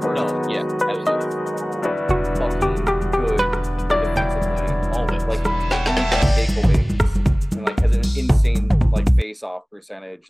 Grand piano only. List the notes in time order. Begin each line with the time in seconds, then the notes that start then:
0.01 G#3 B3 D#4 F#4 B4
1.06 G#3 B3 D#4 F#4 A#4
1.82 F#3 D4 E4 F#4 B4
1.89 G3
3.90 F#3 G3 D4 E4 D5
5.46 B5
5.72 C#5 F#5 G5
5.87 E5 A5
5.98 E5
6.13 D5 G5